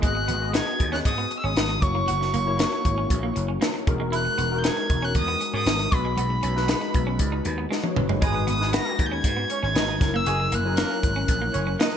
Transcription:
0.02 G#1 G#3 B3 F#4 G#4 D#5 F#6, kick, closed hi-hat
0.15 muted clean electric guitar stroke
0.28 G#1 B3, closed hi-hat
0.41 B3 F#4 G#4 D#5
0.54 B3 G#6, snare, closed hi-hat
0.66 muted clean electric guitar stroke
0.80 D#2, kick, closed hi-hat
0.92 C#4 F#6, snare
1.05 G#2 D#6, kick, closed hi-hat
1.18 B3
1.31 muted clean electric guitar stroke, closed hi-hat
1.39 E6
1.44 G#1 C#4 D#6
1.56 G#1 B3, snare, closed hi-hat
1.69 muted clean electric guitar stroke
1.81 F#1 A#3 E4 F#4 C#5 C#6, kick, closed hi-hat
1.95 A#3
2.08 F#1 F#4, closed hi-hat
2.21 muted clean electric guitar stroke, snare
2.34 F#1 A#3, closed hi-hat
2.46 A#3 E4 F#4 C#5
2.59 A#3, snare, closed hi-hat
2.72 muted clean electric guitar stroke
2.85 G#1, kick, closed hi-hat
2.98 C#4
3.10 A#1, kick, closed hi-hat
3.23 A#3
3.36 F#1, muted clean electric guitar stroke, closed hi-hat
3.48 C#4
3.61 A#3, snare, closed hi-hat
3.74 muted clean electric guitar stroke
3.87 E1 G#3 D#4 F#4 A#4, kick, closed hi-hat
4.00 G#3
4.12 E4 F#6, closed hi-hat
4.25 muted clean electric guitar stroke
4.38 E1 B3, closed hi-hat
4.50 G#3 D#4 F#4 A#4
4.59 G6
4.64 B3 G#6, snare, closed hi-hat
4.77 muted clean electric guitar stroke
4.90 E1, kick, closed hi-hat
5.02 C#4 F#6
5.15 E2 D#6, kick, closed hi-hat
5.28 B3
5.41 muted clean electric guitar stroke, closed hi-hat
5.54 G#2 C#4 D#6
5.66 G#1 B3, snare, closed hi-hat
5.79 muted clean electric guitar stroke
5.91 B1 G#3 D4 F#4 B4 B5, kick, closed hi-hat
5.98 D#4
6.05 G#3
6.17 B1 B3, closed hi-hat
6.30 muted clean electric guitar stroke
6.43 B1 C#4, closed hi-hat
6.55 G#3 D#4 F#4 B4, snare
6.68 B3, snare, closed hi-hat
6.81 muted clean electric guitar stroke
6.94 B1, kick, closed hi-hat
7.07 C#4
7.19 C#2, kick, closed hi-hat
7.32 D#4
7.45 D#2, muted clean electric guitar stroke, closed hi-hat
7.58 B3
7.71 G#3 F#4 D#5, snare
7.84 C#5, muted clean electric guitar stroke, high tom
7.96 F#1 D#4 B4, mid tom
8.09 G#3 B3 G#4, floor tom
8.21 G#1 G#3 D#4 F#4 G#4 B4 D#6, kick, closed hi-hat
8.35 muted clean electric guitar stroke
8.47 G#1 B3 D#6, closed hi-hat
8.59 G#3 D#4 F#4 G#4 B4, snare
8.73 B3 B4 A#6, snare, closed hi-hat
8.86 muted clean electric guitar stroke
8.99 D#2, kick, closed hi-hat
9.06 G6
9.12 C#4 G#6
9.24 G#2, kick, closed hi-hat
9.37 B3
9.50 C#4 C#5, muted clean electric guitar stroke, closed hi-hat
9.63 G#1 C#4 G#6
9.75 G#1 B3 D#4 D#5, snare, closed hi-hat
9.88 muted clean electric guitar stroke
10.00 F#1 F#3 C#4 E4 A#4, kick, snare, closed hi-hat
10.14 A#3 E6
10.26 F#1 G#3 F#4 G#4, closed hi-hat
10.40 muted clean electric guitar stroke
10.52 F#1 A#3 F#6, closed hi-hat
10.64 F#3 G#3 C#4 E4 G#4 A#4
10.77 A#3 A#4, snare, closed hi-hat
10.91 muted clean electric guitar stroke
11.03 G#1, kick, closed hi-hat
11.16 C#4
11.28 A#1, kick, closed hi-hat
11.42 A#3
11.54 F#1 C#4 C#5, muted clean electric guitar stroke, closed hi-hat
11.67 C#4
11.79 A#3 D#4 D#5, snare, closed hi-hat
11.93 muted clean electric guitar stroke

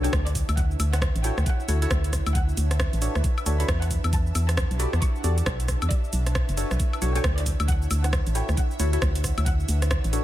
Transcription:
Already playing: D4 E4 B4 C#5 E5 A5, impact
0.04 D4 F#4 A4 C#5 G5, closed hi-hat, shaker
0.13 D2, kick, cross-stick, shaker
0.27 D5, cross-stick, closed hi-hat, shaker
0.35 kick, open hi-hat, shaker
0.49 D2, closed hi-hat, high woodblock, shaker
0.57 F#5, kick, closed hi-hat, shaker
0.71 shaker
0.78 D2 E5 F#5, open hi-hat, high woodblock, shaker
0.93 F#5, cross-stick, closed hi-hat, shaker
1.02 kick, cross-stick, shaker
1.15 A1, closed hi-hat, shaker
1.24 E4 F#4 A4 C#5 G5, open hi-hat, shaker
1.38 D2, cross-stick, shaker
1.46 F#5, kick, closed hi-hat, shaker
1.60 shaker
1.68 D2 E4 F#4 A4 C#5, open hi-hat, shaker
1.82 E4 F#4 A4 C#5, closed hi-hat, shaker
1.91 D2, kick, cross-stick, shaker
2.04 closed hi-hat, shaker
2.13 kick, cross-stick, open hi-hat, shaker
2.26 D2, closed hi-hat, high woodblock, shaker
2.35 F#5, kick, closed hi-hat, shaker
2.42 B4 A5
2.49 shaker
2.57 D2, open hi-hat, shaker
2.71 cross-stick, closed hi-hat, shaker
2.80 kick, cross-stick, shaker
2.93 A1, closed hi-hat, shaker
3.02 D4 F#4 A4 C#5, open hi-hat, shaker
3.15 D2, cross-stick, shaker
3.24 kick, closed hi-hat, shaker
3.38 high woodblock, shaker
3.46 D2 D4 F#4 A4 C#5, open hi-hat, shaker
3.60 D4 F#4 A4 C#5 B5, closed hi-hat, shaker
3.68 E2, kick, cross-stick, shaker
3.82 F#5, cross-stick, closed hi-hat, shaker
3.91 kick, open hi-hat, shaker
4.04 E2, closed hi-hat, high woodblock, shaker
4.11 F#5 A5, kick, closed hi-hat, shaker
4.22 G4
4.27 shaker
4.35 E2, open hi-hat, high woodblock, shaker
4.49 A5, cross-stick, closed hi-hat, shaker
4.57 kick, cross-stick, shaker
4.71 B1, closed hi-hat, shaker
4.80 F#4 G4 A4 D5 B5, open hi-hat, shaker
4.93 E2, cross-stick, shaker
5.02 C#6, kick, closed hi-hat, shaker
5.16 shaker
5.24 E2 F#4 G4 A4 D5, open hi-hat, shaker
5.38 closed hi-hat, shaker
5.46 B1, kick, cross-stick, shaker
5.60 closed hi-hat, shaker
5.68 kick, cross-stick, open hi-hat, shaker
5.82 E2, closed hi-hat, high woodblock, shaker
5.91 E4 D5 E5, kick, closed hi-hat, shaker
5.99 C#5
6.04 B4, shaker
6.13 B1, open hi-hat, shaker
6.26 cross-stick, closed hi-hat, shaker
6.35 kick, cross-stick, shaker
6.49 F#1, closed hi-hat, shaker
6.57 D4 F#4 A4 C#5, open hi-hat, shaker
6.71 B1, cross-stick, shaker
6.80 kick, closed hi-hat, shaker
6.93 high woodblock, shaker
7.02 B1 D4 F#4 A4 C#5, open hi-hat, shaker
7.15 D4 F#4 A4 C#5 G5, closed hi-hat, shaker
7.24 D2, kick, cross-stick, shaker
7.38 D5, cross-stick, closed hi-hat, shaker
7.46 kick, open hi-hat, shaker
7.60 D2 E5, closed hi-hat, high woodblock, shaker
7.68 F#5, kick, closed hi-hat, shaker
7.82 shaker
7.91 D2, open hi-hat, high woodblock, shaker
8.04 F#5, cross-stick, closed hi-hat, shaker
8.13 kick, cross-stick, shaker
8.27 A1 F#5, closed hi-hat, shaker
8.35 E4 F#4 A4 C#5 G5, open hi-hat, shaker
8.49 D2, cross-stick, shaker
8.57 F#5, kick, closed hi-hat, shaker
8.71 shaker
8.80 D2 E4 F#4 A4 C#5, open hi-hat, shaker
8.93 E4 F#4 A4 C#5, closed hi-hat, shaker
9.02 D2, kick, cross-stick, shaker
9.15 closed hi-hat, shaker
9.24 kick, cross-stick, open hi-hat, shaker
9.38 D2, closed hi-hat, high woodblock, shaker
9.45 B4 F#5, kick, closed hi-hat, shaker
9.60 shaker
9.69 D2, open hi-hat, shaker
9.82 cross-stick, closed hi-hat, shaker
9.91 kick, cross-stick, shaker
10.04 A1 A5, closed hi-hat, shaker
10.13 D4 F#4 A4 C#5, open hi-hat, shaker

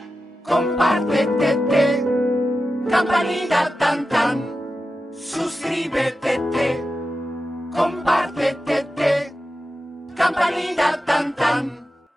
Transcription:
Already playing: B3 D#4 G#4
0.51 B3 B4
0.90 G#3 B3 D#4
1.08 A3 A4
1.27 B3 B4
1.66 C#4 C#5
2.06 B3 B4
2.86 A3 A4
4.10 A3 C#4 E4
6.32 E2 B3 E4
6.36 G#4

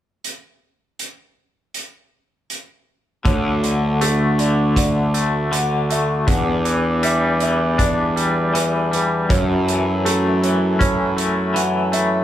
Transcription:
0.24 closed hi-hat
0.99 closed hi-hat
1.74 closed hi-hat
2.50 closed hi-hat
3.25 D2 D3 D4 F#4 C#5, kick, closed hi-hat
3.64 D3, closed hi-hat
4.01 A3 A4, closed hi-hat
4.38 D3 D5, closed hi-hat
4.76 D5, kick, closed hi-hat
5.14 A3, closed hi-hat
5.52 D3 F#5, closed hi-hat
5.90 A3 E5, closed hi-hat
6.27 E2 E3 D4 G4 F#5, kick, closed hi-hat
6.65 E3, closed hi-hat
7.03 G3 E5, closed hi-hat
7.40 E3 E5, closed hi-hat
7.78 D4 D5, kick, closed hi-hat
8.16 G3, closed hi-hat
8.54 E3 B4, closed hi-hat
8.91 G3 B4, closed hi-hat
9.29 F#2 F#3 E4 A4 C#5, kick, closed hi-hat
9.67 E3, closed hi-hat
10.05 A3 A4, closed hi-hat
10.43 E3 C#5, closed hi-hat
10.79 C#4 C#5, kick, closed hi-hat
11.17 A3, closed hi-hat
11.54 E3 F#5, closed hi-hat
11.92 A3 E5, closed hi-hat

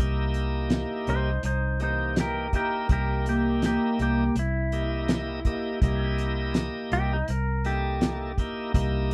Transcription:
Already playing: C2 A#3 D#4 E4 G4
0.34 closed hi-hat
0.70 snare, closed hi-hat
1.07 C2 D#4 C5, closed hi-hat
1.43 C2 D#4 C5, closed hi-hat
1.80 E3 A#3 D#4 G4, closed hi-hat
1.84 C5
2.16 G4, snare, closed hi-hat
2.21 A#4
2.53 A#3 D#4 E4 G4 A#4, kick, closed hi-hat
2.89 C2 A#3 D#4 E4 G4 A#4, kick, closed hi-hat
3.26 A#3 G4, closed hi-hat
3.62 A#3 G4, snare, closed hi-hat
3.99 C2 A#3 G4, closed hi-hat
4.35 C2 E4, closed hi-hat
4.72 A#3 E4 G4 D#5, closed hi-hat
5.08 snare, closed hi-hat
5.45 A#3 E4 G4 D#5, kick, closed hi-hat
5.82 C2 A#3 E4 G4 D#5, kick, closed hi-hat
6.18 closed hi-hat
6.54 snare, closed hi-hat
6.92 C2 G4, closed hi-hat
7.13 D#4
7.28 C2 A#4, closed hi-hat
7.64 A#3 D#4 E4 G4 A4, closed hi-hat
8.01 snare, closed hi-hat
8.38 A#3 D#4 E4 G4, kick, closed hi-hat
8.74 C2 A#3 D#4 E4 G4, kick, closed hi-hat

